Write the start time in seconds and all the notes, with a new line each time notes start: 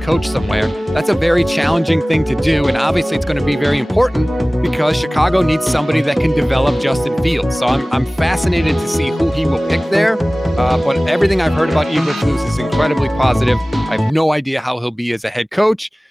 Already playing: A3
0.00 A3
0.12 F#1 F#3 A3 C#4 F#4 A4, kick, closed hi-hat
0.24 F#3 A3 C#4 F#4 A4, closed hi-hat
0.37 F#1 F#3, kick, closed hi-hat
0.49 F#1 A3 C#4 F#4 A4, closed hi-hat
0.62 F#1 A4, snare, closed hi-hat
0.75 A3, closed hi-hat
0.87 F#1 F#3 A3 C#4 F#4 A4, closed hi-hat
1.00 F#3, closed hi-hat
1.12 F#1 F#3 C#5, kick, closed hi-hat
1.25 F#3, closed hi-hat
1.38 F#1 F#3 A3 C#4 F#4 A4, closed hi-hat
1.50 A3, closed hi-hat
1.63 F#1 A4, snare, closed hi-hat
1.76 closed hi-hat
1.88 F#2 A4 B4, closed hi-hat
2.01 A3, closed hi-hat
2.13 F#1 F#3 A3 C#4 F#4 A4, kick, closed hi-hat
2.26 F#3 A3 C#4 F#4 A4, closed hi-hat
2.38 F#1 F#3 C#5, kick, closed hi-hat
2.51 F#1 A3 C#4 F#4 A4, closed hi-hat
2.64 F#1 A4, snare, closed hi-hat
2.76 A3, closed hi-hat
2.89 F#1 F#3 A3 C#4 F#4 G#4, closed hi-hat
3.02 F#3, closed hi-hat
3.14 F#1 F#3, kick, closed hi-hat
3.27 F#3, closed hi-hat
3.37 F#1 F#3 A3 C#4 F#4 G#4 B4, closed hi-hat
3.52 A3, closed hi-hat
3.64 F#1 A4, snare, closed hi-hat
3.77 closed hi-hat
3.90 F#2 A4, kick, closed hi-hat
4.02 A3, closed hi-hat
4.15 B1 D#3 B3 D#4 F#4 B4, kick, closed hi-hat
4.28 D#3 B3 D#4 F#4 B4, closed hi-hat
4.40 B1 D#3, kick, closed hi-hat
4.53 B1 F#3 B3 D#4 F#4 B4, closed hi-hat
4.65 B1 F#4 B4, snare, closed hi-hat
4.78 F#3, closed hi-hat
4.90 B1 D#3 B3 D#4 F#4 B4, closed hi-hat
5.03 D#3, closed hi-hat
5.16 B1 D#3 D#5, kick, closed hi-hat
5.28 D#3, closed hi-hat
5.41 B1 D#3 B3 D#4 F#4 B4, closed hi-hat
5.53 F#3, closed hi-hat
5.66 B1 F#4, snare, closed hi-hat
5.79 closed hi-hat
5.91 B2 F#4 C#5, closed hi-hat
6.04 F#3, closed hi-hat
6.17 B1 D#3 B3 D#4 F#4 B4, kick, closed hi-hat
6.29 D#3 B3 D#4 F#4 B4, closed hi-hat
6.42 B1 D#3 B4, kick, closed hi-hat
6.54 B1 F#3 B3 D#4 F#4 C#5, closed hi-hat
6.67 B1 F#4, snare, closed hi-hat
6.79 F#3, closed hi-hat
6.92 B1 D#3 B3 D#4 F#4 G#4, closed hi-hat
7.05 D#3, closed hi-hat
7.18 B1 D#3, kick, closed hi-hat
7.30 D#3, closed hi-hat
7.43 B1 D#3 B3 D#4 F#4 C#5, closed hi-hat
7.55 F#3, closed hi-hat
7.68 B1 F#4, snare, closed hi-hat
7.81 closed hi-hat
7.93 B2 F#4, kick, closed hi-hat
8.06 F#3, closed hi-hat
8.18 E2 E3 B3 E4 G#4 B4, kick, closed hi-hat
8.31 E3 B3 E4 G#4 B4, closed hi-hat
8.43 E2 E3, kick, closed hi-hat
8.56 E2 G#3 B3 E4 G#4 B4, closed hi-hat
8.68 E2 F#4 G#4, snare, closed hi-hat
8.81 G#3, closed hi-hat
8.94 E2 E3 B3 E4 G#4 B4, closed hi-hat
9.07 E3, closed hi-hat
9.19 E2 E3 C#5, kick, closed hi-hat
9.32 E3, closed hi-hat
9.44 E2 E3 B3 E4 G#4 C#5, closed hi-hat
9.57 G#3, closed hi-hat
9.70 E2 F#4, snare, closed hi-hat
9.82 closed hi-hat
9.94 E3 F#4 B4, closed hi-hat
10.07 G#3, closed hi-hat
10.19 E2 E3 B3 E4 G#4 B4 C#5, kick, closed hi-hat
10.33 E3 B3 E4 G#4 B4, closed hi-hat
10.45 E2 E3, kick, closed hi-hat
10.58 E2 G#3 B3 E4 G#4 B4, closed hi-hat
10.70 E2 F#4 B4, snare, closed hi-hat
10.83 G#3, closed hi-hat
10.96 E2 E3 B3 E4 G#4 B4, closed hi-hat
11.08 E3, closed hi-hat
11.21 E2 E3, kick, closed hi-hat, reverse cymbal
11.34 E3, closed hi-hat
11.46 E2 E3 B3 E4 G#4 C#5 E6, closed hi-hat
11.58 G#3, closed hi-hat
11.71 E2 F#4 E6, clap, closed hi-hat
11.84 closed hi-hat
11.96 E3 F#4 D#6, clap, open hi-hat
12.09 G#3, clap, closed hi-hat
12.21 A1 E3 A3 C#4 E4 A4 C#5 C#6, kick, closed hi-hat, crash
12.34 closed hi-hat
12.47 A1 E3, closed hi-hat
12.59 E3 C#4 E4 A4 D#5, closed hi-hat
12.72 A1 E3 C#4 E4 A4 C#5 B5, snare, closed hi-hat
12.85 closed hi-hat
12.97 A1 E3 A5, kick, closed hi-hat
13.10 E3, closed hi-hat
13.23 A1 C#6, kick, closed hi-hat
13.35 A2 E3, closed hi-hat
13.48 A1 E3 B5, kick, closed hi-hat
13.60 closed hi-hat
13.73 A1 E3 B5, snare, closed hi-hat
13.86 E3, closed hi-hat
13.98 A2 E5 A5, closed hi-hat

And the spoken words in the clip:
coach somewhere. That's a very challenging thing to do. And obviously, it's going to be very important because Chicago needs somebody that can develop Justin Fields. So I'm, I'm fascinated to see who he will pick there. Uh, but everything I've heard about Eberflus is incredibly positive. I have no idea how he'll be as a head coach